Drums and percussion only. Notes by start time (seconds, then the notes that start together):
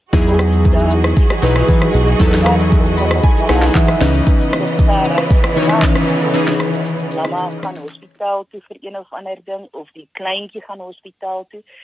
0.13 kick, shaker
0.27 shaker
0.39 cross-stick, shaker
0.53 shaker
0.65 kick, shaker
0.79 shaker
0.91 shaker
1.04 cross-stick, shaker
1.17 kick, shaker
1.30 cross-stick, shaker
1.43 shaker
1.56 cross-stick, shaker
1.68 kick, shaker
1.82 cross-stick, shaker
1.94 shaker
2.08 shaker
2.20 kick, shaker
2.34 snare, shaker
2.46 cross-stick, shaker
2.59 shaker
2.72 kick, shaker
2.85 shaker
2.97 shaker
3.11 cross-stick, shaker
3.23 kick, shaker
3.37 shaker
3.49 cross-stick, shaker
3.62 snare, shaker
3.75 kick, clap, shaker
3.88 cross-stick, shaker
4.01 snare, shaker
4.14 shaker
4.27 kick, shaker
4.40 shaker
4.53 cross-stick, shaker
4.66 shaker
4.79 kick, shaker
4.92 shaker
5.05 shaker
5.18 cross-stick, shaker
5.31 kick, shaker
5.44 cross-stick, shaker
5.57 shaker
5.69 cross-stick, shaker
5.82 kick, clap, shaker
5.95 cross-stick, shaker
6.08 shaker
6.21 shaker
6.34 shaker
6.47 snare, shaker
6.60 cross-stick, shaker
6.73 shaker
6.86 shaker
6.99 shaker
7.11 shaker
7.25 cross-stick, shaker
7.37 shaker
7.51 shaker
7.63 cross-stick, shaker
7.76 snare, shaker
7.89 clap, shaker
8.02 cross-stick, shaker
8.15 snare, shaker
8.29 shaker